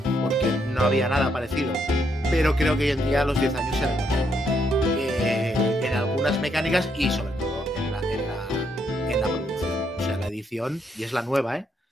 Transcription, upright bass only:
X:1
M:4/4
L:1/8
Q:"Swing" 1/4=163
K:C
V:1 name="Upright bass" clef=bass
C,2 A,,2 G,,2 E,,2 | F,,2 D,,2 C,,2 _A,,,2 | G,,,2 B,,,2 A,,,2 B,,,2 | C,,2 E,,2 A,,2 B,,2 |
G,,2 E,,2 C,,2 B,,,2 | E,,,2 G,,,2 A,,,2 B,,,2 | C,,2 D,,2 E,,2 ^F,,2 |]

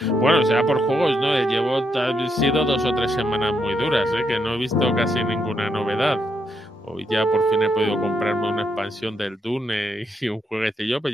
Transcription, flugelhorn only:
X:1
M:4/4
L:1/16
Q:"Swing" 1/4=52
K:Gdor
V:1 name="Flugelhorn"
A2 G4 F2 ^F2 _A2 ^A3 z | F2 G4 z2 A2 F4 z2 |]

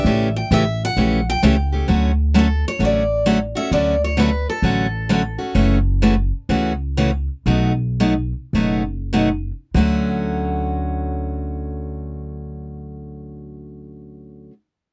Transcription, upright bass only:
X:1
M:4/4
L:1/8
Q:"Swing" 1/4=127
K:D
V:1 name="Upright bass" clef=bass
A,,,2 A,,,2 _B,,,2 C,,2 | D,,4 A,,,4 | D,,4 A,,,4 | F,,,4 C,,4 |
B,,,4 F,,,4 | D,,8- | D,,8 |]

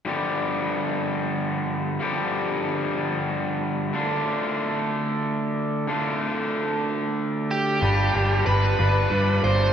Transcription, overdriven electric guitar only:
X:1
M:6/8
L:1/8
Q:3/8=62
K:Gmix
V:1 name="Overdriven electric guitar"
[G,,D,F,G,B,G]6 | [G,,D,F,G,B,G]6 | [D,A,DF]6 | [D,A,DF]6 |
[G,DFB] [G,DFB] [G,DFB] [G,DFB] [G,DFB] [G,DFB] |]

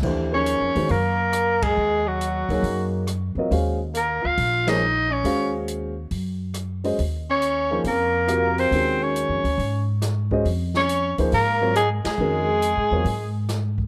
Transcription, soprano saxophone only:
X:1
M:4/4
L:1/8
Q:"Swing" 1/4=138
K:Ebdor
V:1 name="Soprano saxophone"
z d3 B3 A- | A G4 z3 | z2 B f2 e2 d- | d z6 z |
z d3 B3 c- | c d4 z3 | z d2 z B2 A A- | A6 z2 |]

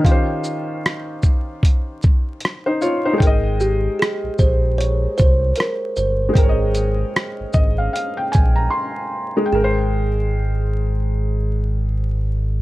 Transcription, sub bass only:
X:1
M:4/4
L:1/16
Q:"Swing 16ths" 1/4=76
K:Ab
V:1 name="Sub bass" clef=bass
z16 | A,,,4 z B,,, B,,,4 C,,2 z2 G,,,2 | A,,,4 z A,,, A,,,2 z2 B,,,2 z4 | A,,,16 |]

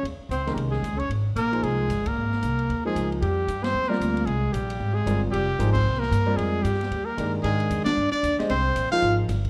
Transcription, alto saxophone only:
X:1
M:4/4
L:1/8
Q:"Swing" 1/4=227
K:Ebmix
V:1 name="Alto saxophone"
z2 C2 B, A,2 D | z2 B,2 A,3 B,- | B,4- B, A,2 z | [K:Fdor] G,3 C2 B,3 |
A,2 G,3 A,2 z | G,3 C2 B,3 | A,2 G,3 B,2 z | A,3 D2 D2 z |
C3 F2 z3 |]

